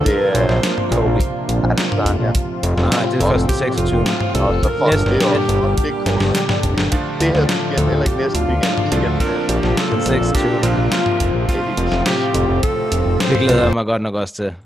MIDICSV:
0, 0, Header, 1, 6, 480
1, 0, Start_track
1, 0, Tempo, 571429
1, 50, Time_signature, 4, 2, 24, 8
1, 11532, End_track
2, 0, Start_track
2, 0, Title_t, "Alto saxophone"
2, 0, Program_c, 0, 65
2, 52, Note_on_c, 0, 70, 107
2, 291, Note_on_c, 0, 72, 100
2, 304, Note_off_c, 0, 70, 0
2, 771, Note_off_c, 0, 72, 0
2, 2690, Note_on_c, 0, 69, 88
2, 2913, Note_off_c, 0, 69, 0
2, 2928, Note_on_c, 0, 67, 94
2, 3171, Note_on_c, 0, 65, 91
2, 3183, Note_off_c, 0, 67, 0
2, 3648, Note_off_c, 0, 65, 0
2, 3653, Note_on_c, 0, 69, 95
2, 3892, Note_on_c, 0, 70, 113
2, 3905, Note_off_c, 0, 69, 0
2, 4371, Note_on_c, 0, 67, 98
2, 4383, Note_off_c, 0, 70, 0
2, 4847, Note_off_c, 0, 67, 0
2, 4852, Note_on_c, 0, 67, 85
2, 5298, Note_off_c, 0, 67, 0
2, 6535, Note_on_c, 0, 69, 86
2, 6775, Note_on_c, 0, 67, 89
2, 6787, Note_off_c, 0, 69, 0
2, 7014, Note_on_c, 0, 65, 88
2, 7027, Note_off_c, 0, 67, 0
2, 7492, Note_on_c, 0, 69, 85
2, 7505, Note_off_c, 0, 65, 0
2, 7727, Note_off_c, 0, 69, 0
2, 7732, Note_on_c, 0, 70, 100
2, 7954, Note_off_c, 0, 70, 0
2, 7971, Note_on_c, 0, 67, 84
2, 8210, Note_on_c, 0, 69, 98
2, 8223, Note_off_c, 0, 67, 0
2, 8689, Note_on_c, 0, 67, 93
2, 8702, Note_off_c, 0, 69, 0
2, 8929, Note_on_c, 0, 65, 84
2, 8942, Note_off_c, 0, 67, 0
2, 9166, Note_off_c, 0, 65, 0
2, 9171, Note_on_c, 0, 65, 93
2, 9505, Note_off_c, 0, 65, 0
2, 9650, Note_on_c, 0, 65, 100
2, 10097, Note_off_c, 0, 65, 0
2, 10129, Note_on_c, 0, 67, 98
2, 10576, Note_off_c, 0, 67, 0
2, 10608, Note_on_c, 0, 69, 107
2, 11091, Note_on_c, 0, 72, 114
2, 11103, Note_off_c, 0, 69, 0
2, 11532, Note_off_c, 0, 72, 0
2, 11532, End_track
3, 0, Start_track
3, 0, Title_t, "Electric grand piano"
3, 0, Program_c, 1, 2
3, 5810, Note_on_c, 1, 53, 76
3, 5810, Note_on_c, 1, 57, 69
3, 5810, Note_on_c, 1, 62, 69
3, 5810, Note_on_c, 1, 65, 80
3, 7461, Note_off_c, 1, 53, 0
3, 7461, Note_off_c, 1, 57, 0
3, 7461, Note_off_c, 1, 62, 0
3, 7461, Note_off_c, 1, 65, 0
3, 7491, Note_on_c, 1, 53, 79
3, 7491, Note_on_c, 1, 57, 71
3, 7491, Note_on_c, 1, 62, 75
3, 7491, Note_on_c, 1, 65, 87
3, 7702, Note_off_c, 1, 53, 0
3, 7702, Note_off_c, 1, 57, 0
3, 7702, Note_off_c, 1, 62, 0
3, 7702, Note_off_c, 1, 65, 0
3, 7732, Note_on_c, 1, 53, 91
3, 7732, Note_on_c, 1, 58, 84
3, 7732, Note_on_c, 1, 60, 86
3, 7732, Note_on_c, 1, 62, 101
3, 8662, Note_off_c, 1, 53, 0
3, 8662, Note_off_c, 1, 58, 0
3, 8662, Note_off_c, 1, 60, 0
3, 8662, Note_off_c, 1, 62, 0
3, 8691, Note_on_c, 1, 53, 80
3, 8691, Note_on_c, 1, 58, 74
3, 8691, Note_on_c, 1, 60, 73
3, 8691, Note_on_c, 1, 62, 92
3, 8902, Note_off_c, 1, 53, 0
3, 8902, Note_off_c, 1, 58, 0
3, 8902, Note_off_c, 1, 60, 0
3, 8902, Note_off_c, 1, 62, 0
3, 8931, Note_on_c, 1, 53, 88
3, 8931, Note_on_c, 1, 58, 80
3, 8931, Note_on_c, 1, 60, 81
3, 8931, Note_on_c, 1, 62, 96
3, 9622, Note_off_c, 1, 53, 0
3, 9622, Note_off_c, 1, 58, 0
3, 9622, Note_off_c, 1, 60, 0
3, 9622, Note_off_c, 1, 62, 0
3, 9651, Note_on_c, 1, 53, 73
3, 9651, Note_on_c, 1, 57, 68
3, 9651, Note_on_c, 1, 60, 69
3, 9651, Note_on_c, 1, 65, 82
3, 11302, Note_off_c, 1, 53, 0
3, 11302, Note_off_c, 1, 57, 0
3, 11302, Note_off_c, 1, 60, 0
3, 11302, Note_off_c, 1, 65, 0
3, 11330, Note_on_c, 1, 57, 74
3, 11330, Note_on_c, 1, 65, 91
3, 11331, Note_on_c, 1, 53, 82
3, 11331, Note_on_c, 1, 60, 75
3, 11532, Note_off_c, 1, 53, 0
3, 11532, Note_off_c, 1, 57, 0
3, 11532, Note_off_c, 1, 60, 0
3, 11532, Note_off_c, 1, 65, 0
3, 11532, End_track
4, 0, Start_track
4, 0, Title_t, "Analog synth pad"
4, 0, Program_c, 2, 89
4, 0, Note_on_c, 2, 53, 72
4, 0, Note_on_c, 2, 62, 70
4, 51, Note_on_c, 2, 48, 79
4, 51, Note_on_c, 2, 58, 71
4, 51, Note_on_c, 2, 65, 86
4, 1937, Note_off_c, 2, 62, 0
4, 1938, Note_off_c, 2, 53, 0
4, 1952, Note_off_c, 2, 58, 0
4, 1970, Note_on_c, 2, 53, 73
4, 1971, Note_on_c, 2, 45, 79
4, 1971, Note_on_c, 2, 60, 71
4, 3857, Note_off_c, 2, 48, 0
4, 3857, Note_off_c, 2, 65, 0
4, 3871, Note_off_c, 2, 45, 0
4, 3871, Note_off_c, 2, 53, 0
4, 3871, Note_off_c, 2, 60, 0
4, 3891, Note_on_c, 2, 55, 72
4, 3891, Note_on_c, 2, 67, 84
4, 3892, Note_on_c, 2, 46, 76
4, 3892, Note_on_c, 2, 50, 72
4, 3892, Note_on_c, 2, 62, 72
4, 5791, Note_off_c, 2, 55, 0
4, 5792, Note_off_c, 2, 46, 0
4, 5792, Note_off_c, 2, 67, 0
4, 5810, Note_on_c, 2, 65, 84
4, 5811, Note_on_c, 2, 45, 79
4, 5811, Note_on_c, 2, 53, 72
4, 7698, Note_off_c, 2, 50, 0
4, 7711, Note_off_c, 2, 45, 0
4, 7731, Note_on_c, 2, 58, 70
4, 7733, Note_on_c, 2, 48, 77
4, 9618, Note_off_c, 2, 62, 0
4, 9631, Note_off_c, 2, 58, 0
4, 9649, Note_on_c, 2, 45, 77
4, 9650, Note_on_c, 2, 60, 69
4, 11532, Note_off_c, 2, 45, 0
4, 11532, Note_off_c, 2, 48, 0
4, 11532, Note_off_c, 2, 53, 0
4, 11532, Note_off_c, 2, 60, 0
4, 11532, Note_off_c, 2, 65, 0
4, 11532, End_track
5, 0, Start_track
5, 0, Title_t, "Analog synth bass"
5, 0, Program_c, 3, 38
5, 290, Note_on_c, 3, 34, 94
5, 385, Note_off_c, 3, 34, 0
5, 410, Note_on_c, 3, 34, 80
5, 506, Note_off_c, 3, 34, 0
5, 769, Note_on_c, 3, 34, 94
5, 865, Note_off_c, 3, 34, 0
5, 889, Note_on_c, 3, 34, 84
5, 985, Note_off_c, 3, 34, 0
5, 1249, Note_on_c, 3, 34, 88
5, 1345, Note_off_c, 3, 34, 0
5, 1371, Note_on_c, 3, 34, 79
5, 1466, Note_off_c, 3, 34, 0
5, 1722, Note_on_c, 3, 29, 93
5, 1822, Note_off_c, 3, 29, 0
5, 1851, Note_on_c, 3, 34, 77
5, 1946, Note_off_c, 3, 34, 0
5, 2210, Note_on_c, 3, 29, 92
5, 2306, Note_off_c, 3, 29, 0
5, 2330, Note_on_c, 3, 29, 79
5, 2426, Note_off_c, 3, 29, 0
5, 2690, Note_on_c, 3, 29, 92
5, 2786, Note_off_c, 3, 29, 0
5, 2810, Note_on_c, 3, 29, 83
5, 2906, Note_off_c, 3, 29, 0
5, 3171, Note_on_c, 3, 29, 89
5, 3266, Note_off_c, 3, 29, 0
5, 3291, Note_on_c, 3, 29, 77
5, 3386, Note_off_c, 3, 29, 0
5, 3651, Note_on_c, 3, 36, 94
5, 3746, Note_off_c, 3, 36, 0
5, 3771, Note_on_c, 3, 29, 76
5, 3866, Note_off_c, 3, 29, 0
5, 4130, Note_on_c, 3, 31, 90
5, 4226, Note_off_c, 3, 31, 0
5, 4250, Note_on_c, 3, 31, 80
5, 4346, Note_off_c, 3, 31, 0
5, 4609, Note_on_c, 3, 31, 90
5, 4705, Note_off_c, 3, 31, 0
5, 4730, Note_on_c, 3, 31, 82
5, 4825, Note_off_c, 3, 31, 0
5, 5090, Note_on_c, 3, 31, 88
5, 5186, Note_off_c, 3, 31, 0
5, 5209, Note_on_c, 3, 31, 79
5, 5305, Note_off_c, 3, 31, 0
5, 5576, Note_on_c, 3, 29, 94
5, 5669, Note_off_c, 3, 29, 0
5, 5689, Note_on_c, 3, 31, 79
5, 5785, Note_off_c, 3, 31, 0
5, 6050, Note_on_c, 3, 38, 92
5, 6146, Note_off_c, 3, 38, 0
5, 6170, Note_on_c, 3, 38, 79
5, 6266, Note_off_c, 3, 38, 0
5, 6530, Note_on_c, 3, 38, 91
5, 6626, Note_off_c, 3, 38, 0
5, 6650, Note_on_c, 3, 38, 81
5, 6746, Note_off_c, 3, 38, 0
5, 7011, Note_on_c, 3, 38, 86
5, 7106, Note_off_c, 3, 38, 0
5, 7131, Note_on_c, 3, 38, 79
5, 7226, Note_off_c, 3, 38, 0
5, 7492, Note_on_c, 3, 36, 93
5, 7587, Note_off_c, 3, 36, 0
5, 7610, Note_on_c, 3, 38, 79
5, 7706, Note_off_c, 3, 38, 0
5, 7971, Note_on_c, 3, 34, 94
5, 8066, Note_off_c, 3, 34, 0
5, 8092, Note_on_c, 3, 34, 80
5, 8187, Note_off_c, 3, 34, 0
5, 8451, Note_on_c, 3, 34, 93
5, 8546, Note_off_c, 3, 34, 0
5, 8571, Note_on_c, 3, 34, 81
5, 8666, Note_off_c, 3, 34, 0
5, 8930, Note_on_c, 3, 34, 90
5, 9026, Note_off_c, 3, 34, 0
5, 9050, Note_on_c, 3, 34, 77
5, 9146, Note_off_c, 3, 34, 0
5, 9411, Note_on_c, 3, 29, 92
5, 9506, Note_off_c, 3, 29, 0
5, 9530, Note_on_c, 3, 34, 77
5, 9626, Note_off_c, 3, 34, 0
5, 9890, Note_on_c, 3, 29, 95
5, 9986, Note_off_c, 3, 29, 0
5, 10010, Note_on_c, 3, 29, 78
5, 10106, Note_off_c, 3, 29, 0
5, 10370, Note_on_c, 3, 29, 94
5, 10466, Note_off_c, 3, 29, 0
5, 10490, Note_on_c, 3, 29, 79
5, 10586, Note_off_c, 3, 29, 0
5, 10850, Note_on_c, 3, 29, 91
5, 10946, Note_off_c, 3, 29, 0
5, 10970, Note_on_c, 3, 29, 80
5, 11066, Note_off_c, 3, 29, 0
5, 11330, Note_on_c, 3, 36, 93
5, 11426, Note_off_c, 3, 36, 0
5, 11451, Note_on_c, 3, 29, 79
5, 11532, Note_off_c, 3, 29, 0
5, 11532, End_track
6, 0, Start_track
6, 0, Title_t, "Drums"
6, 52, Note_on_c, 9, 36, 108
6, 52, Note_on_c, 9, 42, 81
6, 136, Note_off_c, 9, 36, 0
6, 136, Note_off_c, 9, 42, 0
6, 293, Note_on_c, 9, 42, 60
6, 377, Note_off_c, 9, 42, 0
6, 412, Note_on_c, 9, 38, 34
6, 496, Note_off_c, 9, 38, 0
6, 532, Note_on_c, 9, 38, 105
6, 532, Note_on_c, 9, 42, 84
6, 616, Note_off_c, 9, 38, 0
6, 616, Note_off_c, 9, 42, 0
6, 652, Note_on_c, 9, 47, 59
6, 736, Note_off_c, 9, 47, 0
6, 772, Note_on_c, 9, 42, 58
6, 856, Note_off_c, 9, 42, 0
6, 1005, Note_on_c, 9, 36, 109
6, 1011, Note_on_c, 9, 42, 86
6, 1089, Note_off_c, 9, 36, 0
6, 1095, Note_off_c, 9, 42, 0
6, 1251, Note_on_c, 9, 42, 58
6, 1335, Note_off_c, 9, 42, 0
6, 1492, Note_on_c, 9, 38, 113
6, 1492, Note_on_c, 9, 42, 85
6, 1576, Note_off_c, 9, 38, 0
6, 1576, Note_off_c, 9, 42, 0
6, 1612, Note_on_c, 9, 47, 94
6, 1696, Note_off_c, 9, 47, 0
6, 1722, Note_on_c, 9, 36, 58
6, 1732, Note_on_c, 9, 42, 60
6, 1806, Note_off_c, 9, 36, 0
6, 1816, Note_off_c, 9, 42, 0
6, 1972, Note_on_c, 9, 42, 86
6, 1976, Note_on_c, 9, 36, 102
6, 2056, Note_off_c, 9, 42, 0
6, 2060, Note_off_c, 9, 36, 0
6, 2212, Note_on_c, 9, 42, 59
6, 2296, Note_off_c, 9, 42, 0
6, 2332, Note_on_c, 9, 38, 33
6, 2416, Note_off_c, 9, 38, 0
6, 2452, Note_on_c, 9, 38, 104
6, 2452, Note_on_c, 9, 42, 84
6, 2536, Note_off_c, 9, 38, 0
6, 2536, Note_off_c, 9, 42, 0
6, 2693, Note_on_c, 9, 42, 60
6, 2777, Note_off_c, 9, 42, 0
6, 2932, Note_on_c, 9, 42, 86
6, 2934, Note_on_c, 9, 36, 97
6, 3016, Note_off_c, 9, 42, 0
6, 3018, Note_off_c, 9, 36, 0
6, 3172, Note_on_c, 9, 42, 59
6, 3256, Note_off_c, 9, 42, 0
6, 3411, Note_on_c, 9, 38, 109
6, 3411, Note_on_c, 9, 42, 89
6, 3495, Note_off_c, 9, 38, 0
6, 3495, Note_off_c, 9, 42, 0
6, 3532, Note_on_c, 9, 47, 89
6, 3616, Note_off_c, 9, 47, 0
6, 3652, Note_on_c, 9, 42, 61
6, 3736, Note_off_c, 9, 42, 0
6, 3888, Note_on_c, 9, 36, 101
6, 3892, Note_on_c, 9, 42, 89
6, 3972, Note_off_c, 9, 36, 0
6, 3976, Note_off_c, 9, 42, 0
6, 4132, Note_on_c, 9, 42, 62
6, 4216, Note_off_c, 9, 42, 0
6, 4252, Note_on_c, 9, 38, 33
6, 4336, Note_off_c, 9, 38, 0
6, 4372, Note_on_c, 9, 38, 106
6, 4372, Note_on_c, 9, 42, 89
6, 4456, Note_off_c, 9, 38, 0
6, 4456, Note_off_c, 9, 42, 0
6, 4493, Note_on_c, 9, 47, 56
6, 4577, Note_off_c, 9, 47, 0
6, 4612, Note_on_c, 9, 42, 61
6, 4696, Note_off_c, 9, 42, 0
6, 4851, Note_on_c, 9, 42, 90
6, 4854, Note_on_c, 9, 36, 99
6, 4935, Note_off_c, 9, 42, 0
6, 4938, Note_off_c, 9, 36, 0
6, 5092, Note_on_c, 9, 38, 58
6, 5092, Note_on_c, 9, 42, 62
6, 5176, Note_off_c, 9, 38, 0
6, 5176, Note_off_c, 9, 42, 0
6, 5212, Note_on_c, 9, 38, 57
6, 5296, Note_off_c, 9, 38, 0
6, 5332, Note_on_c, 9, 38, 74
6, 5332, Note_on_c, 9, 42, 92
6, 5416, Note_off_c, 9, 38, 0
6, 5416, Note_off_c, 9, 42, 0
6, 5452, Note_on_c, 9, 38, 67
6, 5452, Note_on_c, 9, 47, 85
6, 5536, Note_off_c, 9, 38, 0
6, 5536, Note_off_c, 9, 47, 0
6, 5572, Note_on_c, 9, 42, 64
6, 5576, Note_on_c, 9, 36, 54
6, 5656, Note_off_c, 9, 42, 0
6, 5660, Note_off_c, 9, 36, 0
6, 5692, Note_on_c, 9, 38, 80
6, 5776, Note_off_c, 9, 38, 0
6, 5811, Note_on_c, 9, 42, 92
6, 5819, Note_on_c, 9, 36, 115
6, 5895, Note_off_c, 9, 42, 0
6, 5903, Note_off_c, 9, 36, 0
6, 6052, Note_on_c, 9, 42, 63
6, 6136, Note_off_c, 9, 42, 0
6, 6172, Note_on_c, 9, 38, 35
6, 6256, Note_off_c, 9, 38, 0
6, 6291, Note_on_c, 9, 38, 108
6, 6291, Note_on_c, 9, 42, 90
6, 6375, Note_off_c, 9, 38, 0
6, 6375, Note_off_c, 9, 42, 0
6, 6532, Note_on_c, 9, 42, 64
6, 6616, Note_off_c, 9, 42, 0
6, 6771, Note_on_c, 9, 42, 93
6, 6774, Note_on_c, 9, 36, 121
6, 6855, Note_off_c, 9, 42, 0
6, 6858, Note_off_c, 9, 36, 0
6, 7011, Note_on_c, 9, 42, 64
6, 7095, Note_off_c, 9, 42, 0
6, 7250, Note_on_c, 9, 38, 116
6, 7250, Note_on_c, 9, 42, 95
6, 7334, Note_off_c, 9, 38, 0
6, 7334, Note_off_c, 9, 42, 0
6, 7371, Note_on_c, 9, 47, 85
6, 7455, Note_off_c, 9, 47, 0
6, 7491, Note_on_c, 9, 42, 64
6, 7575, Note_off_c, 9, 42, 0
6, 7729, Note_on_c, 9, 36, 123
6, 7730, Note_on_c, 9, 42, 90
6, 7813, Note_off_c, 9, 36, 0
6, 7814, Note_off_c, 9, 42, 0
6, 7971, Note_on_c, 9, 42, 64
6, 8055, Note_off_c, 9, 42, 0
6, 8091, Note_on_c, 9, 38, 36
6, 8175, Note_off_c, 9, 38, 0
6, 8210, Note_on_c, 9, 38, 115
6, 8210, Note_on_c, 9, 42, 90
6, 8294, Note_off_c, 9, 38, 0
6, 8294, Note_off_c, 9, 42, 0
6, 8330, Note_on_c, 9, 47, 55
6, 8414, Note_off_c, 9, 47, 0
6, 8449, Note_on_c, 9, 42, 64
6, 8533, Note_off_c, 9, 42, 0
6, 8691, Note_on_c, 9, 42, 96
6, 8692, Note_on_c, 9, 36, 109
6, 8775, Note_off_c, 9, 42, 0
6, 8776, Note_off_c, 9, 36, 0
6, 8931, Note_on_c, 9, 42, 64
6, 9015, Note_off_c, 9, 42, 0
6, 9170, Note_on_c, 9, 38, 121
6, 9170, Note_on_c, 9, 42, 92
6, 9254, Note_off_c, 9, 38, 0
6, 9254, Note_off_c, 9, 42, 0
6, 9290, Note_on_c, 9, 47, 83
6, 9374, Note_off_c, 9, 47, 0
6, 9410, Note_on_c, 9, 42, 65
6, 9411, Note_on_c, 9, 36, 62
6, 9494, Note_off_c, 9, 42, 0
6, 9495, Note_off_c, 9, 36, 0
6, 9648, Note_on_c, 9, 36, 118
6, 9650, Note_on_c, 9, 42, 89
6, 9732, Note_off_c, 9, 36, 0
6, 9734, Note_off_c, 9, 42, 0
6, 9890, Note_on_c, 9, 42, 64
6, 9974, Note_off_c, 9, 42, 0
6, 10010, Note_on_c, 9, 38, 37
6, 10094, Note_off_c, 9, 38, 0
6, 10129, Note_on_c, 9, 38, 115
6, 10129, Note_on_c, 9, 42, 88
6, 10213, Note_off_c, 9, 38, 0
6, 10213, Note_off_c, 9, 42, 0
6, 10369, Note_on_c, 9, 42, 62
6, 10453, Note_off_c, 9, 42, 0
6, 10610, Note_on_c, 9, 42, 90
6, 10613, Note_on_c, 9, 36, 111
6, 10694, Note_off_c, 9, 42, 0
6, 10697, Note_off_c, 9, 36, 0
6, 10851, Note_on_c, 9, 42, 63
6, 10935, Note_off_c, 9, 42, 0
6, 11091, Note_on_c, 9, 38, 123
6, 11091, Note_on_c, 9, 42, 93
6, 11175, Note_off_c, 9, 38, 0
6, 11175, Note_off_c, 9, 42, 0
6, 11211, Note_on_c, 9, 47, 87
6, 11295, Note_off_c, 9, 47, 0
6, 11331, Note_on_c, 9, 42, 62
6, 11415, Note_off_c, 9, 42, 0
6, 11532, End_track
0, 0, End_of_file